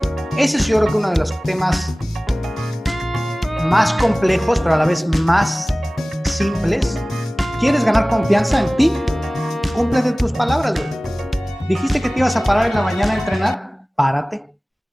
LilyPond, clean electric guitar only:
\new Staff \with { instrumentName = "Clean electric guitar" } { \time 4/4 \key ees \dorian \tempo 4 = 106 r16 <des' ges' bes' des''>16 <des' ges' bes' des''>16 r8. <des' ges' bes' des''>16 <des' ges' bes' des''>16 r16 <des' ges' bes' des''>16 r8 <des' ges' bes' des''>16 r8 <des' ges' bes' des''>16 | r16 <des' f' aes' ees''>16 <des' f' aes' ees''>16 r8. <des' f' aes' des''>16 <des' f' aes' des''>16 r16 <des' f' aes' des''>16 r8 <des' f' aes' des''>16 r8 <des' f' aes' des''>16 | r16 <bes ees' ges' des''>16 <bes ees' ges' des''>16 r8. <bes ees' ges' des''>16 <bes ees' ges' des''>16 r16 <bes ees' ges' des''>16 r8. <bes ees' ges' des''>16 <bes ees' ges' des''>16 r16 | r16 <bes f' aes' ees''>16 <bes f' aes' ees''>16 r8. <bes f' aes' des''>16 <bes f' aes' des''>16 r16 <bes f' aes' des''>16 r8 <bes f' aes' des''>16 r8 <bes f' aes' des''>16 |
r16 <bes ees' ges' des''>16 <bes ees' ges' des''>16 r8. <bes ees' ges' des''>16 <bes ees' ges' des''>16 r16 <bes ees' ges' des''>16 r8 <bes ees' ges' des''>16 r8 <bes ees' ges' des''>16 | <des' f' bes' des''>8 r16 <des' f' bes' ees''>16 r16 <des' f' bes' ees''>16 <des' f' bes' des''>16 r8 <des' f' bes' des''>16 <des' f' bes' des''>16 r8 <des' f' bes' des''>16 <des' f' bes' des''>16 r16 | }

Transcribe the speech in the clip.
Ese es yo creo que uno de los temas más complejos, pero a la vez más simples. ¿Quieres ganar confianza en ti? Cúmplete tus palabras, güey. Dijiste que te ibas a parar en la mañana a entrenar, párate.